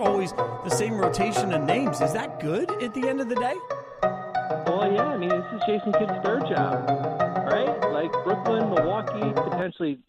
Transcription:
<<
  \new Staff \with { instrumentName = "Harpsichord" } { \time 6/8 \key ees \minor \tempo 4. = 63 des''8 ces''8 bes'8 aes'16 f'16 ges'16 ees'16 f'16 d'16 | ees'4 aes'8 bes'8 ces''8 des''8 | ees''8 ges''8 des''8 d''8 ees''8 f''8 | ees''8 des''8 ges''8 f''8 ees''8 des''8 |
ces''8 ces''8 des''8 ees''8 des''8 ces''8 | }
  \new Staff \with { instrumentName = "Harpsichord" } { \clef bass \time 6/8 \key ees \minor << { ces'4. bes4. | r2. | r2. | r2. |
r2. | } \\ { aes,8 bes,8 ces8 bes,8 ces8 d8 | <ees bes>4. r4. | ges8. ees16 f16 ges16 f4. | ees16 ges16 f16 ees16 des16 ces16 des16 ees16 f16 ges16 aes16 bes16 |
aes8. ges16 f16 ees16 ces8. des16 ees16 f16 | } >> }
>>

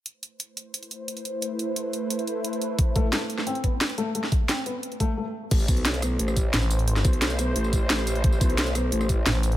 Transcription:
<<
  \new Staff \with { instrumentName = "Analog synth pad" } { \time 4/4 \key a \minor \tempo 4 = 176 <a e' b' c''>1~ | <a e' b' c''>1~ | <a e' b' c''>1~ | <a e' b' c''>2. r4 |
<a e' b' c''>1~ | <a e' b' c''>1~ | <a e' b' c''>1 | }
  \new Staff \with { instrumentName = "Felt piano" } { \time 4/4 \key a \minor r1 | r1 | r8 a8 a8 r8 c'8 b8 r8 a8 | a8 r8 c'8 b8 r8 a8 a8 r8 |
r1 | r1 | r1 | }
  \new Staff \with { instrumentName = "FM bass" } { \clef bass \time 4/4 \key a \minor r1 | r1 | r1 | r1 |
r2. a,,4~ | a,,8 r2. r8 | r2. a,,4 | }
  \new Staff \with { instrumentName = "Wobble bass" } { \clef bass \time 4/4 \key a \minor r1 | r1 | r1 | r1 |
a,,8 b,,4. a,,4 r4 | r8 b,,4. a,,4 a,,4 | a,,8 b,,4. a,,4 r4 | }
  \new DrumStaff \with { instrumentName = "Drums" } \drummode { \time 4/4 hh8 hh8 hh8 hh8 hh16 hh16 hh8 hh16 hh16 hh8 | hh8 hh8 hh8 hh8 hh16 hh16 hh8 hh16 hh16 hh8 | <hh bd>8 <hh bd>8 <hh sn>8 hh16 sn16 hh16 hh16 <hh bd>8 <hh sn>16 hh16 hh8 | hh16 sn16 <hh bd>8 <hh sn>8 hh8 hh16 hh16 <hh bd>8 r4 |
<cymc hh bd>16 tamb16 <hh bd tamb>16 hh16 <hh sn>16 <hh tamb>16 <hh ss tamb>8 hh16 <ss tamb>16 <hh bd tamb>8 <hh sn>16 tamb16 <hh tamb>16 hh16 | hh16 <sn tamb>16 <hh bd tamb>16 hh16 <hh sn>16 <hh tamb>16 <hh tamb>8 hh16 tamb16 <hh bd tamb>8 <hh sn>16 tamb16 <hh tamb>16 hh16 | <hh bd>16 tamb16 <hh bd tamb>16 hh16 <hh sn>16 <hh tamb>16 <hh ss tamb>8 hh16 <ss tamb>16 <hh bd tamb>8 <hh sn>16 tamb16 <hh tamb>16 hh16 | }
>>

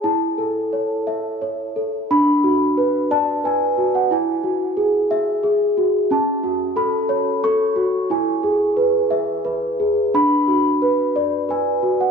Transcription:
\new Staff \with { instrumentName = "Celesta" } { \time 3/4 \key b \dorian \tempo 4 = 89 << { a''2~ a''8 r8 | b''4. a''8 gis''8. fis''16 | gis''2~ gis''8 r8 | a''4 b''4 cis'''4 |
gis''2 r4 | b''2 gis''8. fis''16 | } \\ { e'8 a'8 cis''8 e''8 cis''8 a'8 | d'8 fis'8 b'8 d''8 b'8 fis'8 | e'8 fis'8 gis'8 e''8 gis'8 fis'8 | cis'8 fis'8 a'8 cis''8 a'8 fis'8 |
e'8 gis'8 b'8 e''8 b'8 gis'8 | d'8 fis'8 b'8 d''8 b'8 fis'8 | } >> }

